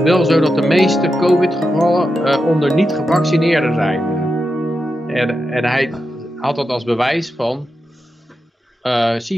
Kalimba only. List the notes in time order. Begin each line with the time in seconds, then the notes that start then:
Already playing: D#5
0.00 G#4
0.15 C5
0.30 C#4
0.46 A#5
0.63 C#5
0.79 F5 G#5
1.13 A#5
1.29 F5
1.62 D#4 D#5
1.81 C6
2.16 A#4
2.33 A#5
2.70 D#5
2.90 F#5
3.08 D#3 D#4 D#5
3.16 D#6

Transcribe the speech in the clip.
wel zo dat de meeste COVID-gevallen onder niet-gevaccineerden zijn. En, en hij had dat als bewijs van, zie